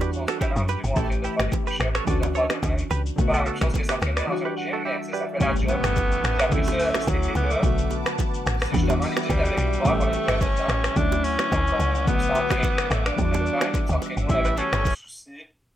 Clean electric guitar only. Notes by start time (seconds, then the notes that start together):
0.01 G4 B4
0.28 F#4 A4
0.41 E4 G4
0.69 G4 B4
0.97 E4 A4
1.24 E4 G4
1.67 G4 B4
1.95 A4 C#5
2.07 A4 D5
2.35 A4 C#5
2.91 G4 B4
3.34 F#4 A4
3.46 F#4 A4
3.89 G4 B4
4.17 B4 D5
4.45 G4 B4
4.73 F#4 A4
4.85 E4 G4
5.13 G4 B4
14.45 G4 B4
14.58 F#4 A4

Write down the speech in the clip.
On se prenait en vidéo en train de faire des push-ups ou des affaires de même. C'est pas la même chose que s'entraîner dans un gym, mais ça fait la job. Puis après ça, cet été-là, c'est justement les gyms avaient réouvert pendant une période de temps. Donc, on, s'était entraîné, on n'avait pas arrêté de s'entraîner, on avait des courses aussi.